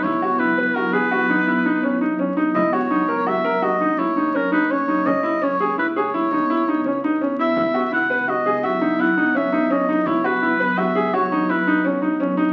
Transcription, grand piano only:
\new Staff \with { instrumentName = "Grand piano" } { \time 7/4 \key e \lydian \tempo 4 = 168 e'8 fis'8 e'8 b'8 fis'8 gis'8 fis'8 dis'8 e'8 dis'8 cis'8 dis'8 cis'8 dis'8 | e'8 fis'8 dis'8 ais'8 fis'8 ais'8 fis'8 dis'8 e'8 dis'8 cis'8 dis'8 cis'8 dis'8 | cis'8 e'8 cis'8 gis'8 e'8 gis'8 e'8 dis'8 e'8 dis'8 cis'8 dis'8 cis'8 e'8 | e'8 fis'8 e'8 b'8 fis'8 gis'8 fis'8 dis'8 e'8 dis'8 cis'8 dis'8 cis'8 dis'8 |
e'8 fis'8 e'8 b'8 fis'8 gis'8 fis'8 dis'8 e'8 dis'8 cis'8 dis'8 cis'8 dis'8 | }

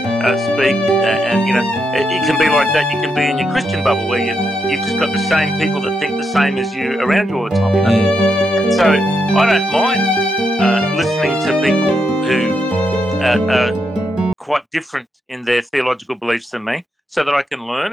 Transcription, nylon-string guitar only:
\new Staff \with { instrumentName = "Nylon-string guitar" } { \time 4/4 \key g \minor \tempo 4 = 68 bes,16 g'16 d'16 g16 g'16 d'16 g16 bes16 c16 a'16 ees'16 a16 d16 fis'16 c'16 fis16 | g,16 g'16 bes16 g16 g'16 bes16 g16 d16 g16 g'16 bes16 g16 g'16 bes16 g16 d16 | g,16 g'16 bes16 g16 g'16 bes16 g16 d16 g16 g'16 bes16 g16 g'16 bes16 g16 d16 | ees16 g'16 c'16 g16 g'16 c'16 g16 c'16 fis,16 a'16 d'16 a16 a'16 d'16 a16 fis16 | }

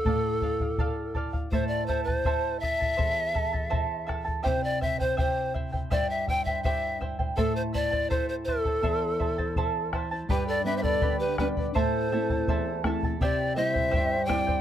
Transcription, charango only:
\new Staff \with { instrumentName = "Charango" } { \time 2/4 \key a \minor \tempo 4 = 82 <a' d'' f''>8 <a' d'' f''>16 <d'' f''>16 <a' d'' f''>8 <a' d'' f''>16 <d'' f''>16 | <e' a' c'' e'' a''>8 <e' a' e'' a''>16 <e' a' a''>16 <e' a' c'' e'' a''>8 <e' a' e'' a''>16 <e' a' a''>16 | <e' a' c'' e'' a''>8 <e' a' e'' a''>16 <e' a' a''>16 <e' a' c'' e'' a''>8 <e' a' e'' a''>16 <e' a' a''>16 | <e' g' c'' e'' g''>8 <e' c'' e'' g''>16 <e' c'' g''>16 <e' g' c'' e'' g''>8 <e' c'' e'' g''>16 <e' c'' g''>16 |
<e' g' c'' e'' g''>8 <e' c'' e'' g''>16 <e' c'' g''>16 <e' g' c'' e'' g''>8 <e' c'' e'' g''>16 <e' c'' g''>16 | <e' a' c'' e'' a''>8 <e' c'' e'' a''>16 <e' c'' a''>16 <e' a' c'' e'' a''>8 <e' c'' e'' a''>16 <e' c'' a''>16 | <e' a' c'' e'' a''>8 <e' c'' e'' a''>16 <e' c'' a''>16 <e' a' c'' e'' a''>8 <e' c'' e'' a''>16 <e' c'' a''>16 | <g' b' d'' g'' b''>8 <b' d'' g'' b''>16 <b' d'' b''>16 <g' b' d'' g'' b''>8 <b' d'' g'' b''>16 <b' d'' b''>16 |
<e' a' c'' e'' a''>8 <e' a' e'' a''>16 <e' a' a''>16 <e' a' c'' e'' a''>8 <e' a' e'' a''>16 <e' a' a''>16 | <e' g' c'' e'' g''>8 <e' c'' e'' g''>16 <e' c'' g''>16 <e' g' c'' e'' g''>8 <e' c'' e'' g''>16 <e' c'' g''>16 | }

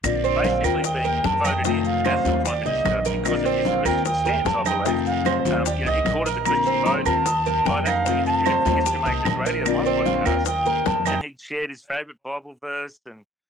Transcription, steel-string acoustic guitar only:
\new Staff \with { instrumentName = "Steel-string acoustic guitar" } { \time 4/4 \key bes \major \tempo 4 = 150 <d bes c' f'>4. <bes c' f'>8 r8 <bes ees' g'>8 <ees bes ees' g'>4 | <c ees a c' f'>4. <ees a c' f'>8 r8 <bes ees' g'>8 <ees bes g'>4 | <d bes c' f'>4. <bes c' f'>8 r8 <bes ees' g'>8 <ees bes ees' g'>4 | <c ees a c' f'>4. <ees a c' f'>8 r8 <bes ees' g'>8 <ees bes ees' g'>4 |
<d bes c' f'>4. <bes c' f'>8 r8 <bes ees' g'>8 <ees bes ees' g'>4 | <c ees a c' f'>4. <ees a c' f'>8 r8 <bes ees' g'>8 <ees bes ees' g'>4 | <d bes c' f'>4. <bes c' f'>8 r8 <bes ees' g'>8 <ees bes ees' g'>4 | }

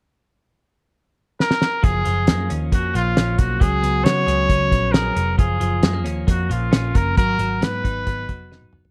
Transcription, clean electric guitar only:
\new Staff \with { instrumentName = "Clean electric guitar" } { \time 4/4 \key fis \major \tempo 4 = 135 r1 | eis8 eis8 ais8 cis'8 ais8 eis8 cis'8 ais8 | fis8 b8 cis'8 gis'8 cis'8 b8 gis'8 cis'8 | eis8 eis8 gis16 ais16 cis'8 ais8 eis8 cis'8 ais8 |
fis8 fis8 b8 dis'8 b8 fis8 dis'8 b8 | }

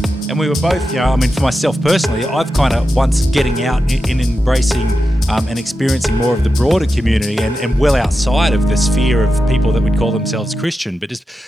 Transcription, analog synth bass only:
\new Staff \with { instrumentName = "Analog synth bass" } { \clef bass \time 4/4 \tempo 4 = 90 r4 cis,16 r16 gis,,8 r4. r16 gis,,16 | a,,4 e,,16 r16 e,,8 a,,8 a,,4. | r4 fis,,16 r16 cis,8 cis,8 cis,16 r8. fis,,8 | gis,,2. r4 | }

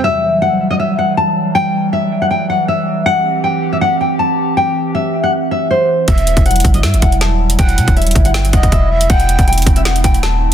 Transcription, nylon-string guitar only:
\new Staff \with { instrumentName = "Nylon-string guitar" } { \time 4/4 \key e \minor \tempo 4 = 159 e''4 fis''8. dis''16 e''8 fis''8 a''4 | g''4 e''8. fis''16 g''8 fis''8 e''4 | fis''4 g''8. e''16 fis''8 g''8 a''4 | g''4 e''8. fis''16 r8 e''8 c''4 |
e''4 fis''8. dis''16 e''8 fis''8 a''4 | g''4 e''8. fis''16 g''8 fis''8 e''4 | fis''4 g''8. e''16 fis''8 g''8 a''4 | }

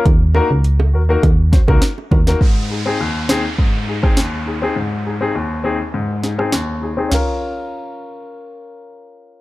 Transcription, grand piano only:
<<
  \new Staff \with { instrumentName = "Grand piano" } { \time 4/4 \key aes \mixolydian \tempo 4 = 102 r8 <bes ees' ges' bes'>16 r8. <ges' bes'>16 <bes ees' ges' bes'>16 r8 <ges' c''>16 <bes ees' ges' bes'>16 r8 <ges' bes'>16 <bes ees' ges' bes'>16 | r8 <ees' aes'>16 <c' ees' aes'>16 r8 <c' ees' aes'>16 r8. <ees' aes'>16 <c' ees' aes'>16 r8 <ees' aes'>16 <c' ees' aes'>16 | r8 <ees' aes'>16 <c' ees' aes'>16 r8 <c' ees' aes'>16 r8. <ees' aes'>16 <c' ees' aes'>16 r8 <ees' aes'>16 <c' ees' aes'>16 | <des' f' bes'>1 | }
  \new Staff \with { instrumentName = "Grand piano" } { \clef bass \time 4/4 \key aes \mixolydian r1 | aes,4 ees,4 aes,4 ees,4 | aes,4 ees,4 aes,4 ees,4 | r1 | }
>>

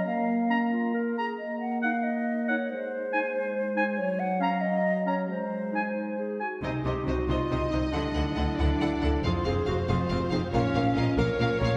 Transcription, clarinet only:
\new Staff \with { instrumentName = "Clarinet" } { \time 6/8 \key aes \mixolydian \tempo 4. = 92 r4 des'16 r16 f'8 bes'8 aes'8 | r4 ees'16 r4 r16 ees'16 r16 | r4 ees'16 r4 r16 ees'16 r16 | r4 des'16 r4 r16 des'16 r16 |
r4 ees'16 r16 ees'8 aes'8 ges'8 | ees'8 g'8 ges'8 f'4 ees'8 | d'2. | f'8 aes'8 ges'8 f'4 ees'8 |
des'4. bes'4 des''8 | }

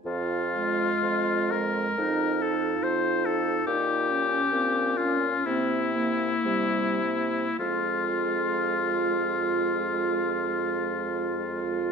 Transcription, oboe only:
\new Staff \with { instrumentName = "Oboe" } { \time 4/4 \key f \minor \tempo 4 = 61 f'4. bes'4 a'8 c''8 a'8 | g'4. f'8 e'2 | f'1 | }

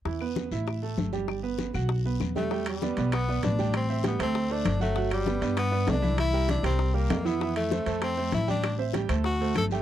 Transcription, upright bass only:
\new Staff \with { instrumentName = "Upright bass" } { \clef bass \time 4/4 \key e \minor \tempo 4 = 196 e,4. a,,4. g,,4~ | g,,4. b,,4. e,4~ | e,4. b,,4. a,,4~ | a,,4. d,4. g,,4~ |
g,,4. g,4. c,4~ | c,4. c,4. f,4~ | f,4. f,4. a,,4~ | a,,4. d,4. g,,4 | }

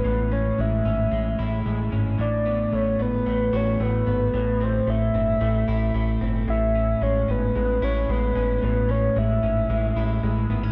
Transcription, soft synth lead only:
\new Staff \with { instrumentName = "Soft synth lead" } { \time 4/4 \key a \major \tempo 4 = 112 b'8 cis''8 e''2~ e''8 r8 | d''4 cis''8 b'8 b'8 cis''8 b'4 | b'8 c''8 e''2~ e''8 r8 | e''4 cis''8 b'8 b'8 cis''8 b'4 |
b'8 cis''8 e''2~ e''8 r8 | }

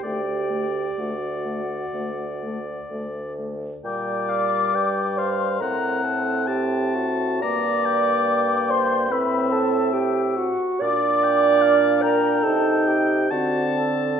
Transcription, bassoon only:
\new Staff \with { instrumentName = "Bassoon" } { \clef bass \time 4/4 \key g \minor \tempo 4 = 67 d,4 d,4 d,4 d,4 | bes,4 g,4 a,2 | g,2 a,4. r8 | bes,2 c4 d4 | }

